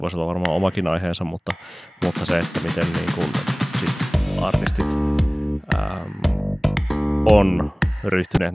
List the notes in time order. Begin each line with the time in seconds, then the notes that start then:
0.45 finger snap
1.50 finger snap
2.03 snare
2.16 snare
2.29 snare
2.43 snare
2.56 snare
2.69 snare
2.82 snare
2.95 snare
3.08 snare
3.22 snare
3.35 snare
3.48 snare
3.61 snare
3.74 snare
3.87 snare
4.01 snare
4.14 G1, kick, crash
4.53 G1
4.67 finger snap, kick
4.80 D2
5.19 kick
5.72 finger snap, kick
6.24 G1, kick
6.64 G1
6.77 finger snap, kick
6.90 D2
7.29 kick
7.82 finger snap, kick